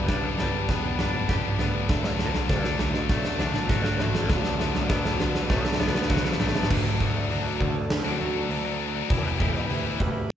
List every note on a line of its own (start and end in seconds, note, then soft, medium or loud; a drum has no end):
0.00 0.99 G2 medium
0.00 0.37 G3 medium
0.00 0.67 B3 medium
0.00 0.38 G4 medium
0.00 1.85 G4 medium
0.00 1.85 B4 medium
0.00 1.85 D5 medium
0.00 1.87 A5 medium
0.08 0.35 G1 medium
0.08 0.37 G2 medium
0.08 0.38 D3 medium
0.08 0.38 G3 medium
0.08 0.38 B3 medium
0.08 0.40 D4 medium
0.08 kick loud
0.08 snare loud
0.38 0.65 G1 medium
0.38 0.67 G2 medium
0.38 0.67 D3 medium
0.38 0.68 G3 medium
0.38 0.68 B3 medium
0.38 0.69 D4 medium
0.38 snare medium
0.38 floor tom medium
0.68 0.96 E1 medium
0.68 0.96 G2 medium
0.68 0.97 D3 medium
0.68 0.97 G3 medium
0.68 0.97 B3 medium
0.68 0.99 D4 loud
0.68 kick loud
0.68 snare medium
0.98 1.26 G1 medium
0.98 1.27 G2 medium
0.98 1.27 D3 medium
0.98 1.28 G3 medium
0.98 1.28 B3 medium
0.98 1.29 D4 loud
0.98 snare medium
0.98 floor tom medium
1.14 mid tom medium
1.28 1.56 G1 medium
1.28 1.57 G2 medium
1.28 1.58 D3 medium
1.28 1.58 G3 medium
1.28 1.58 B3 medium
1.28 1.60 D4 medium
1.28 1.89 G4 medium
1.28 kick loud
1.28 snare medium
1.59 1.86 D2 medium
1.59 1.87 G2 medium
1.59 1.87 D3 medium
1.59 1.88 G3 medium
1.59 1.88 B3 medium
1.59 1.89 D4 loud
1.59 snare medium
1.59 floor tom medium
1.88 2.16 D2 medium
1.88 2.18 D3 medium
1.88 2.19 F#3 medium
1.88 2.19 A3 loud
1.88 2.19 D4 loud
1.88 6.66 F#4 medium
1.88 4.28 A4 medium
1.88 6.66 D5 medium
1.88 6.66 A5 medium
1.88 kick loud
1.88 snare loud
1.88 floor tom medium
2.04 snare loud
2.19 2.46 D2 medium
2.19 2.49 D3 medium
2.19 2.49 F#3 medium
2.19 2.50 A3 medium
2.19 2.50 D4 medium
2.19 snare medium
2.35 snare loud
2.35 floor tom medium
2.49 2.76 D2 medium
2.49 2.78 D3 medium
2.49 2.79 F#3 medium
2.49 2.79 A3 medium
2.49 2.79 D4 medium
2.49 kick loud
2.49 snare loud
2.64 snare loud
2.79 3.06 D2 medium
2.79 3.09 D3 medium
2.79 3.09 F#3 medium
2.79 3.10 A3 medium
2.79 3.10 D4 medium
2.79 snare loud
2.79 floor tom medium
2.94 snare medium
3.09 3.36 B1 medium
3.09 3.39 D3 medium
3.09 3.39 F#3 medium
3.09 3.40 A3 medium
3.09 3.40 D4 loud
3.09 kick loud
3.09 snare medium
3.25 snare loud
3.39 3.66 D2 medium
3.39 3.69 D3 medium
3.39 3.69 F#3 medium
3.39 3.70 A3 medium
3.39 3.70 D4 medium
3.39 snare loud
3.39 floor tom medium
3.54 snare medium
3.54 mid tom medium
3.69 3.96 D2 medium
3.69 3.99 D3 medium
3.69 4.00 F#3 medium
3.69 4.00 A3 medium
3.69 4.00 D4 medium
3.69 6.09 F#4 medium
3.69 kick loud
3.69 snare loud
3.84 snare loud
3.99 4.26 A1 loud
3.99 4.29 D3 medium
3.99 4.29 F#3 medium
3.99 4.29 A3 medium
3.99 4.30 D4 loud
3.99 snare medium
3.99 floor tom medium
4.15 snare loud
4.29 4.56 D2 loud
4.29 4.57 D3 medium
4.29 4.58 F#3 medium
4.29 4.58 B3 loud
4.29 4.58 D4 medium
4.29 6.68 B4 medium
4.29 kick loud
4.29 snare loud
4.29 floor tom medium
4.45 snare loud
4.59 4.86 D2 medium
4.59 4.87 D3 medium
4.59 4.87 F#3 loud
4.59 4.88 B3 medium
4.59 4.88 D4 loud
4.59 snare loud
4.75 snare loud
4.75 floor tom medium
4.88 5.17 D2 medium
4.88 5.17 D3 medium
4.88 5.18 F#3 medium
4.88 5.18 B3 medium
4.88 5.18 D4 medium
4.88 kick loud
4.88 snare loud
5.05 snare loud
5.18 5.46 D2 loud
5.18 5.47 D3 medium
5.18 5.48 F#3 medium
5.18 5.48 B3 medium
5.18 5.48 D4 medium
5.18 snare loud
5.18 floor tom medium
5.35 snare loud
5.48 5.76 B1 loud
5.48 5.77 D3 medium
5.48 5.78 F#3 medium
5.48 6.39 A3 medium
5.48 5.78 B3 loud
5.48 5.79 D4 loud
5.48 kick loud
5.48 snare loud
5.65 snare loud
5.72 snare loud
5.79 6.06 D2 medium
5.79 6.08 D3 medium
5.79 6.09 F#3 medium
5.79 6.09 B3 medium
5.79 6.09 D4 medium
5.79 snare loud
5.79 floor tom medium
5.87 snare loud
5.95 snare loud
6.02 snare loud
6.09 6.37 D2 medium
6.09 6.38 D3 medium
6.09 6.38 F#3 medium
6.09 6.39 B3 medium
6.09 6.39 D4 medium
6.09 6.70 F#4 medium
6.09 kick loud
6.09 snare loud
6.17 snare loud
6.25 snare loud
6.32 snare loud
6.39 6.66 A1 medium
6.39 6.68 D3 medium
6.39 6.68 F#3 medium
6.39 6.70 A3 medium
6.39 6.68 B3 loud
6.39 6.68 D4 loud
6.39 snare loud
6.39 floor tom medium
6.39 mid tom medium
6.48 snare loud
6.55 snare loud
6.63 snare loud
6.69 6.96 D2 loud
6.69 7.15 D3 medium
6.69 6.99 F#3 medium
6.69 6.85 A3 medium
6.69 6.84 D4 loud
6.69 6.83 F#4 medium
6.69 9.08 F#4 medium
6.69 9.08 A4 medium
6.69 9.08 D5 medium
6.69 9.08 A5 medium
6.69 kick loud
6.69 crash loud
6.84 6.99 A3 medium
6.84 7.00 D4 medium
6.84 7.00 F#4 medium
7.00 7.26 D2 medium
7.00 7.29 F#3 medium
7.00 7.29 A3 medium
7.00 7.29 D4 medium
7.00 7.30 F#4 loud
7.00 kick medium
7.29 7.56 D2 medium
7.29 7.75 D3 medium
7.29 7.60 F#3 medium
7.29 7.46 A3 loud
7.29 7.45 D4 medium
7.29 7.44 F#4 medium
7.29 open hi-hat medium
7.45 7.59 A3 medium
7.45 7.60 D4 medium
7.45 7.60 F#4 medium
7.60 7.86 D2 loud
7.60 muted distorted electric guitar stroke soft
7.60 kick medium
7.89 8.16 D2 medium
7.89 snare loud
7.89 open hi-hat medium
8.05 8.19 A3 medium
8.05 8.19 D4 medium
8.05 8.20 F#4 medium
8.20 8.46 D2 medium
8.20 8.49 F#3 medium
8.20 8.50 A3 medium
8.20 8.50 D4 medium
8.20 8.50 F#4 medium
8.49 9.02 D2 medium
8.49 8.95 D3 loud
8.49 8.78 F#3 medium
8.49 8.65 A3 loud
8.49 8.64 D4 medium
8.49 8.63 F#4 loud
8.49 open hi-hat medium
8.65 8.78 A3 medium
8.65 8.79 D4 medium
8.65 8.80 F#4 medium
8.79 9.08 F#3 medium
8.79 8.95 A3 medium
8.79 8.94 D4 medium
8.79 8.93 F#4 loud
8.94 9.09 A3 medium
8.94 9.08 D4 medium
8.94 9.08 F#4 medium
9.09 9.36 E1 loud
9.09 9.37 E3 medium
9.09 9.26 B3 medium
9.09 9.24 E4 loud
9.09 10.30 G4 medium
9.09 9.23 G4 loud
9.09 10.30 B4 medium
9.09 10.30 E5 medium
9.09 10.30 B5 medium
9.09 kick loud
9.09 open hi-hat medium
9.24 9.39 B3 medium
9.24 9.39 E4 medium
9.24 9.39 G4 medium
9.39 9.66 E1 medium
9.39 9.68 E3 medium
9.39 9.70 B3 medium
9.39 9.69 E4 medium
9.39 9.70 G4 loud
9.39 kick medium
9.55 snare soft
9.69 9.96 D2 medium
9.69 9.99 E3 loud
9.69 9.85 B3 loud
9.69 9.84 E4 loud
9.69 9.83 G4 loud
9.69 open hi-hat medium
9.84 10.00 B3 medium
9.84 9.99 E4 medium
9.84 9.99 G4 medium
10.00 10.26 D2 loud
10.00 muted distorted electric guitar stroke soft
10.00 kick medium